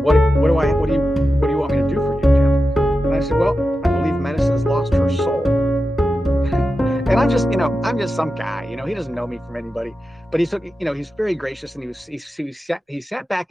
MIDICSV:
0, 0, Header, 1, 3, 480
1, 0, Start_track
1, 0, Key_signature, -5, "minor"
1, 0, Tempo, 536673
1, 2954, Time_signature, 7, 2, 24, 8
1, 12004, End_track
2, 0, Start_track
2, 0, Title_t, "Grand piano"
2, 0, Program_c, 0, 0
2, 78, Note_on_c, 0, 69, 81
2, 215, Note_off_c, 0, 69, 0
2, 315, Note_on_c, 0, 61, 59
2, 452, Note_off_c, 0, 61, 0
2, 561, Note_on_c, 0, 68, 67
2, 696, Note_off_c, 0, 68, 0
2, 798, Note_on_c, 0, 61, 63
2, 1068, Note_off_c, 0, 61, 0
2, 1274, Note_on_c, 0, 68, 68
2, 1410, Note_off_c, 0, 68, 0
2, 1512, Note_on_c, 0, 61, 66
2, 1649, Note_off_c, 0, 61, 0
2, 1756, Note_on_c, 0, 68, 56
2, 1891, Note_off_c, 0, 68, 0
2, 1996, Note_on_c, 0, 61, 73
2, 2265, Note_off_c, 0, 61, 0
2, 2471, Note_on_c, 0, 68, 71
2, 2607, Note_off_c, 0, 68, 0
2, 2721, Note_on_c, 0, 61, 64
2, 2854, Note_off_c, 0, 61, 0
2, 2962, Note_on_c, 0, 70, 67
2, 3094, Note_off_c, 0, 70, 0
2, 3199, Note_on_c, 0, 61, 58
2, 3332, Note_off_c, 0, 61, 0
2, 3441, Note_on_c, 0, 65, 76
2, 3708, Note_off_c, 0, 65, 0
2, 3922, Note_on_c, 0, 61, 69
2, 4053, Note_off_c, 0, 61, 0
2, 4166, Note_on_c, 0, 68, 61
2, 4296, Note_off_c, 0, 68, 0
2, 4399, Note_on_c, 0, 61, 71
2, 4531, Note_off_c, 0, 61, 0
2, 4640, Note_on_c, 0, 68, 63
2, 4772, Note_off_c, 0, 68, 0
2, 4874, Note_on_c, 0, 61, 67
2, 5142, Note_off_c, 0, 61, 0
2, 5351, Note_on_c, 0, 68, 64
2, 5485, Note_off_c, 0, 68, 0
2, 5597, Note_on_c, 0, 61, 54
2, 5730, Note_off_c, 0, 61, 0
2, 5837, Note_on_c, 0, 65, 67
2, 5970, Note_off_c, 0, 65, 0
2, 6076, Note_on_c, 0, 60, 65
2, 6209, Note_off_c, 0, 60, 0
2, 6320, Note_on_c, 0, 58, 56
2, 6356, Note_on_c, 0, 61, 52
2, 6392, Note_on_c, 0, 65, 52
2, 6428, Note_on_c, 0, 70, 53
2, 10733, Note_off_c, 0, 58, 0
2, 10769, Note_off_c, 0, 61, 0
2, 10805, Note_off_c, 0, 65, 0
2, 10841, Note_off_c, 0, 70, 0
2, 12004, End_track
3, 0, Start_track
3, 0, Title_t, "Upright bass"
3, 0, Program_c, 1, 32
3, 88, Note_on_c, 1, 37, 83
3, 474, Note_off_c, 1, 37, 0
3, 561, Note_on_c, 1, 30, 77
3, 948, Note_off_c, 1, 30, 0
3, 1038, Note_on_c, 1, 37, 85
3, 1233, Note_off_c, 1, 37, 0
3, 1514, Note_on_c, 1, 30, 80
3, 1903, Note_off_c, 1, 30, 0
3, 1996, Note_on_c, 1, 37, 82
3, 2383, Note_off_c, 1, 37, 0
3, 2470, Note_on_c, 1, 30, 72
3, 2859, Note_off_c, 1, 30, 0
3, 2961, Note_on_c, 1, 34, 70
3, 3151, Note_off_c, 1, 34, 0
3, 3440, Note_on_c, 1, 41, 84
3, 3823, Note_off_c, 1, 41, 0
3, 3916, Note_on_c, 1, 34, 80
3, 4300, Note_off_c, 1, 34, 0
3, 4400, Note_on_c, 1, 41, 78
3, 4589, Note_off_c, 1, 41, 0
3, 4877, Note_on_c, 1, 34, 80
3, 5261, Note_off_c, 1, 34, 0
3, 5351, Note_on_c, 1, 41, 77
3, 5544, Note_off_c, 1, 41, 0
3, 5591, Note_on_c, 1, 37, 73
3, 5806, Note_off_c, 1, 37, 0
3, 5832, Note_on_c, 1, 36, 73
3, 6047, Note_off_c, 1, 36, 0
3, 6074, Note_on_c, 1, 34, 61
3, 6289, Note_off_c, 1, 34, 0
3, 6314, Note_on_c, 1, 34, 78
3, 10727, Note_off_c, 1, 34, 0
3, 12004, End_track
0, 0, End_of_file